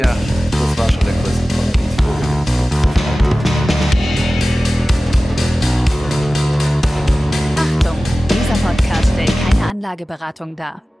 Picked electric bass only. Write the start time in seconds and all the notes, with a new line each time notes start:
0.03 E1
0.28 E1
0.53 D2
0.77 E1
1.01 E1
1.26 E1
1.49 E1
1.74 E1
1.98 D2
2.22 D2
2.47 B1
2.71 D2
2.95 D2
3.19 D2
3.45 D2
3.69 D2
3.92 E1
4.17 E1
4.41 E1
4.89 E1
5.13 E1
5.37 E1
5.62 B1
5.87 D2
6.11 D2
6.35 D2
6.83 D2
7.08 D2
7.32 D2
7.56 D#2
7.81 E1
8.05 E1
8.30 E1
8.79 E1
9.03 E1
9.27 E1
9.51 A1